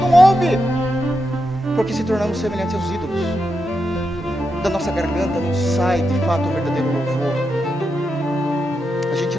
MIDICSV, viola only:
0, 0, Header, 1, 2, 480
1, 0, Start_track
1, 0, Key_signature, -1, "major"
1, 0, Tempo, 603015
1, 1538, Time_signature, 4, 2, 24, 8
1, 2004, Tempo, 569801
1, 6324, Tempo, 585938
1, 7742, End_track
2, 0, Start_track
2, 0, Title_t, "Viola"
2, 0, Program_c, 0, 41
2, 85, Note_on_c, 0, 57, 48
2, 327, Note_on_c, 0, 58, 55
2, 339, Note_off_c, 0, 57, 0
2, 563, Note_off_c, 0, 58, 0
2, 568, Note_on_c, 0, 60, 59
2, 807, Note_off_c, 0, 60, 0
2, 814, Note_on_c, 0, 62, 59
2, 878, Note_off_c, 0, 62, 0
2, 1056, Note_on_c, 0, 60, 54
2, 1120, Note_off_c, 0, 60, 0
2, 1302, Note_on_c, 0, 62, 60
2, 1427, Note_on_c, 0, 64, 54
2, 1439, Note_off_c, 0, 62, 0
2, 1529, Note_off_c, 0, 64, 0
2, 1533, Note_on_c, 0, 57, 40
2, 1764, Note_on_c, 0, 53, 31
2, 1776, Note_off_c, 0, 57, 0
2, 1995, Note_on_c, 0, 57, 28
2, 2008, Note_off_c, 0, 53, 0
2, 2243, Note_on_c, 0, 53, 33
2, 2256, Note_off_c, 0, 57, 0
2, 2477, Note_off_c, 0, 53, 0
2, 2482, Note_on_c, 0, 57, 36
2, 2721, Note_on_c, 0, 53, 31
2, 2733, Note_off_c, 0, 57, 0
2, 2968, Note_on_c, 0, 57, 33
2, 2980, Note_off_c, 0, 53, 0
2, 3211, Note_on_c, 0, 53, 34
2, 3224, Note_off_c, 0, 57, 0
2, 3445, Note_off_c, 0, 53, 0
2, 3450, Note_on_c, 0, 50, 45
2, 3699, Note_on_c, 0, 53, 38
2, 3712, Note_off_c, 0, 50, 0
2, 3931, Note_on_c, 0, 50, 36
2, 3944, Note_off_c, 0, 53, 0
2, 4179, Note_on_c, 0, 53, 43
2, 4192, Note_off_c, 0, 50, 0
2, 4409, Note_off_c, 0, 53, 0
2, 4414, Note_on_c, 0, 55, 43
2, 4650, Note_on_c, 0, 53, 38
2, 4663, Note_off_c, 0, 55, 0
2, 4886, Note_on_c, 0, 55, 41
2, 4898, Note_off_c, 0, 53, 0
2, 5123, Note_on_c, 0, 53, 43
2, 5136, Note_off_c, 0, 55, 0
2, 5353, Note_off_c, 0, 53, 0
2, 5358, Note_on_c, 0, 52, 49
2, 5804, Note_off_c, 0, 52, 0
2, 5836, Note_on_c, 0, 52, 37
2, 6311, Note_off_c, 0, 52, 0
2, 6317, Note_on_c, 0, 53, 41
2, 6784, Note_off_c, 0, 53, 0
2, 6789, Note_on_c, 0, 53, 35
2, 7262, Note_off_c, 0, 53, 0
2, 7275, Note_on_c, 0, 53, 42
2, 7742, Note_off_c, 0, 53, 0
2, 7742, End_track
0, 0, End_of_file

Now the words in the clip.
não ouve. Porque se tornamos semelhantes aos ídolos. Da nossa garganta não sai de fato o verdadeiro louvor. A gente